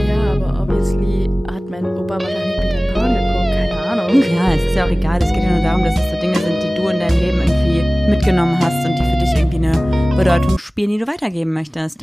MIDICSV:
0, 0, Header, 1, 6, 480
1, 0, Start_track
1, 0, Key_signature, 6, "major"
1, 0, Tempo, 754717
1, 433, Time_signature, 6, 3, 24, 8
1, 6721, End_track
2, 0, Start_track
2, 0, Title_t, "Lead electric guitar"
2, 0, Program_c, 0, 29
2, 0, Note_on_c, 0, 68, 70
2, 229, Note_off_c, 0, 68, 0
2, 1401, Note_on_c, 0, 75, 77
2, 1763, Note_off_c, 0, 75, 0
2, 1763, Note_on_c, 0, 73, 77
2, 1878, Note_on_c, 0, 77, 93
2, 1891, Note_off_c, 0, 73, 0
2, 2241, Note_off_c, 0, 77, 0
2, 2241, Note_on_c, 0, 75, 93
2, 2361, Note_off_c, 0, 75, 0
2, 2361, Note_on_c, 0, 75, 82
2, 2580, Note_off_c, 0, 75, 0
2, 2600, Note_on_c, 0, 70, 82
2, 3111, Note_off_c, 0, 70, 0
2, 3318, Note_on_c, 0, 78, 97
2, 3800, Note_on_c, 0, 75, 82
2, 3810, Note_off_c, 0, 78, 0
2, 4033, Note_off_c, 0, 75, 0
2, 4041, Note_on_c, 0, 75, 83
2, 4518, Note_off_c, 0, 75, 0
2, 4520, Note_on_c, 0, 73, 82
2, 4758, Note_off_c, 0, 73, 0
2, 4760, Note_on_c, 0, 75, 83
2, 5211, Note_off_c, 0, 75, 0
2, 5239, Note_on_c, 0, 78, 80
2, 5479, Note_off_c, 0, 78, 0
2, 5481, Note_on_c, 0, 77, 82
2, 5992, Note_off_c, 0, 77, 0
2, 6721, End_track
3, 0, Start_track
3, 0, Title_t, "Clean electric guitar"
3, 0, Program_c, 1, 27
3, 6314, Note_on_c, 1, 70, 67
3, 6431, Note_off_c, 1, 70, 0
3, 6431, Note_on_c, 1, 71, 84
3, 6545, Note_off_c, 1, 71, 0
3, 6547, Note_on_c, 1, 73, 84
3, 6721, Note_off_c, 1, 73, 0
3, 6721, End_track
4, 0, Start_track
4, 0, Title_t, "Tine electric piano"
4, 0, Program_c, 2, 4
4, 0, Control_c, 2, 64, 127
4, 0, Note_on_c, 2, 49, 58
4, 0, Note_on_c, 2, 59, 53
4, 0, Note_on_c, 2, 65, 52
4, 0, Note_on_c, 2, 75, 64
4, 381, Note_off_c, 2, 49, 0
4, 385, Note_off_c, 2, 59, 0
4, 389, Note_off_c, 2, 65, 0
4, 391, Note_off_c, 2, 75, 0
4, 433, Note_on_c, 2, 54, 83
4, 439, Note_on_c, 2, 65, 73
4, 440, Control_c, 2, 64, 0
4, 445, Note_on_c, 2, 68, 76
4, 454, Note_on_c, 2, 70, 90
4, 559, Control_c, 2, 64, 127
4, 1102, Note_off_c, 2, 54, 0
4, 1105, Note_off_c, 2, 65, 0
4, 1109, Note_off_c, 2, 68, 0
4, 1113, Note_off_c, 2, 70, 0
4, 1153, Note_on_c, 2, 54, 68
4, 1161, Note_on_c, 2, 65, 60
4, 1167, Note_on_c, 2, 68, 62
4, 1174, Note_on_c, 2, 73, 82
4, 1822, Note_off_c, 2, 54, 0
4, 1827, Note_off_c, 2, 65, 0
4, 1829, Note_off_c, 2, 68, 0
4, 1833, Note_off_c, 2, 73, 0
4, 1871, Note_on_c, 2, 54, 64
4, 1879, Note_on_c, 2, 65, 63
4, 1884, Note_on_c, 2, 68, 67
4, 1892, Note_on_c, 2, 69, 56
4, 1924, Note_off_c, 2, 69, 0
4, 1935, Note_on_c, 2, 70, 86
4, 2542, Note_off_c, 2, 54, 0
4, 2545, Note_off_c, 2, 65, 0
4, 2548, Note_off_c, 2, 68, 0
4, 2573, Note_off_c, 2, 70, 0
4, 2591, Note_on_c, 2, 54, 61
4, 2599, Note_on_c, 2, 65, 49
4, 2605, Note_on_c, 2, 68, 51
4, 2612, Note_on_c, 2, 71, 54
4, 2644, Note_off_c, 2, 71, 0
4, 2653, Note_on_c, 2, 73, 60
4, 3261, Note_off_c, 2, 54, 0
4, 3265, Note_off_c, 2, 65, 0
4, 3268, Note_off_c, 2, 68, 0
4, 3293, Note_off_c, 2, 73, 0
4, 3311, Note_on_c, 2, 56, 66
4, 3318, Note_on_c, 2, 63, 64
4, 3321, Control_c, 2, 64, 0
4, 3324, Note_on_c, 2, 66, 58
4, 3333, Note_on_c, 2, 70, 62
4, 3364, Note_off_c, 2, 70, 0
4, 3374, Note_on_c, 2, 71, 71
4, 3426, Control_c, 2, 64, 127
4, 3982, Note_off_c, 2, 56, 0
4, 3985, Note_off_c, 2, 63, 0
4, 3988, Note_off_c, 2, 66, 0
4, 4013, Note_off_c, 2, 71, 0
4, 4030, Note_on_c, 2, 56, 62
4, 4038, Note_on_c, 2, 63, 52
4, 4045, Note_on_c, 2, 66, 49
4, 4052, Note_on_c, 2, 70, 52
4, 4084, Note_off_c, 2, 70, 0
4, 4093, Note_on_c, 2, 71, 62
4, 4701, Note_off_c, 2, 56, 0
4, 4705, Note_off_c, 2, 63, 0
4, 4709, Note_off_c, 2, 66, 0
4, 4732, Note_off_c, 2, 71, 0
4, 4751, Note_on_c, 2, 49, 74
4, 4759, Note_on_c, 2, 59, 69
4, 4760, Control_c, 2, 64, 0
4, 4767, Note_on_c, 2, 65, 64
4, 4772, Note_on_c, 2, 75, 85
4, 4876, Control_c, 2, 64, 127
4, 5421, Note_off_c, 2, 49, 0
4, 5425, Note_off_c, 2, 59, 0
4, 5429, Note_off_c, 2, 65, 0
4, 5432, Note_off_c, 2, 75, 0
4, 5470, Note_on_c, 2, 49, 59
4, 5477, Note_on_c, 2, 59, 55
4, 5484, Note_on_c, 2, 65, 51
4, 5490, Note_on_c, 2, 77, 66
4, 6141, Note_off_c, 2, 49, 0
4, 6144, Note_off_c, 2, 59, 0
4, 6148, Note_off_c, 2, 65, 0
4, 6151, Note_off_c, 2, 77, 0
4, 6189, Note_on_c, 2, 49, 87
4, 6197, Note_on_c, 2, 59, 85
4, 6204, Note_on_c, 2, 65, 76
4, 6210, Note_on_c, 2, 75, 102
4, 6721, Note_off_c, 2, 49, 0
4, 6721, Note_off_c, 2, 59, 0
4, 6721, Note_off_c, 2, 65, 0
4, 6721, Note_off_c, 2, 75, 0
4, 6721, End_track
5, 0, Start_track
5, 0, Title_t, "Analog synth bass"
5, 0, Program_c, 3, 38
5, 0, Note_on_c, 3, 35, 89
5, 201, Note_on_c, 3, 29, 83
5, 211, Note_off_c, 3, 35, 0
5, 413, Note_off_c, 3, 29, 0
5, 442, Note_on_c, 3, 30, 95
5, 892, Note_off_c, 3, 30, 0
5, 923, Note_on_c, 3, 29, 47
5, 968, Note_off_c, 3, 29, 0
5, 1641, Note_on_c, 3, 29, 81
5, 1853, Note_off_c, 3, 29, 0
5, 1883, Note_on_c, 3, 30, 90
5, 2332, Note_off_c, 3, 30, 0
5, 2365, Note_on_c, 3, 29, 49
5, 2410, Note_off_c, 3, 29, 0
5, 2844, Note_on_c, 3, 29, 90
5, 3055, Note_off_c, 3, 29, 0
5, 3084, Note_on_c, 3, 30, 79
5, 3295, Note_off_c, 3, 30, 0
5, 3317, Note_on_c, 3, 32, 83
5, 3769, Note_off_c, 3, 32, 0
5, 3795, Note_on_c, 3, 35, 49
5, 3842, Note_off_c, 3, 35, 0
5, 4516, Note_on_c, 3, 35, 83
5, 4757, Note_on_c, 3, 37, 95
5, 4767, Note_off_c, 3, 35, 0
5, 5210, Note_off_c, 3, 37, 0
5, 5237, Note_on_c, 3, 35, 49
5, 5284, Note_off_c, 3, 35, 0
5, 5723, Note_on_c, 3, 35, 86
5, 5935, Note_off_c, 3, 35, 0
5, 5956, Note_on_c, 3, 35, 83
5, 6171, Note_off_c, 3, 35, 0
5, 6199, Note_on_c, 3, 37, 102
5, 6651, Note_off_c, 3, 37, 0
5, 6676, Note_on_c, 3, 35, 45
5, 6721, Note_off_c, 3, 35, 0
5, 6721, End_track
6, 0, Start_track
6, 0, Title_t, "Drums"
6, 3312, Note_on_c, 9, 36, 92
6, 3313, Note_on_c, 9, 42, 58
6, 3376, Note_off_c, 9, 36, 0
6, 3376, Note_off_c, 9, 42, 0
6, 3791, Note_on_c, 9, 36, 76
6, 3791, Note_on_c, 9, 42, 69
6, 3854, Note_off_c, 9, 36, 0
6, 3854, Note_off_c, 9, 42, 0
6, 4036, Note_on_c, 9, 42, 72
6, 4044, Note_on_c, 9, 37, 82
6, 4100, Note_off_c, 9, 42, 0
6, 4108, Note_off_c, 9, 37, 0
6, 4510, Note_on_c, 9, 36, 85
6, 4511, Note_on_c, 9, 42, 62
6, 4574, Note_off_c, 9, 36, 0
6, 4575, Note_off_c, 9, 42, 0
6, 4752, Note_on_c, 9, 36, 94
6, 4752, Note_on_c, 9, 42, 63
6, 4816, Note_off_c, 9, 36, 0
6, 4816, Note_off_c, 9, 42, 0
6, 5231, Note_on_c, 9, 36, 77
6, 5232, Note_on_c, 9, 42, 65
6, 5295, Note_off_c, 9, 36, 0
6, 5296, Note_off_c, 9, 42, 0
6, 5477, Note_on_c, 9, 42, 74
6, 5485, Note_on_c, 9, 37, 92
6, 5540, Note_off_c, 9, 42, 0
6, 5549, Note_off_c, 9, 37, 0
6, 5950, Note_on_c, 9, 36, 87
6, 5951, Note_on_c, 9, 42, 62
6, 6014, Note_off_c, 9, 36, 0
6, 6015, Note_off_c, 9, 42, 0
6, 6192, Note_on_c, 9, 42, 66
6, 6193, Note_on_c, 9, 36, 94
6, 6256, Note_off_c, 9, 36, 0
6, 6256, Note_off_c, 9, 42, 0
6, 6671, Note_on_c, 9, 36, 75
6, 6672, Note_on_c, 9, 42, 69
6, 6721, Note_off_c, 9, 36, 0
6, 6721, Note_off_c, 9, 42, 0
6, 6721, End_track
0, 0, End_of_file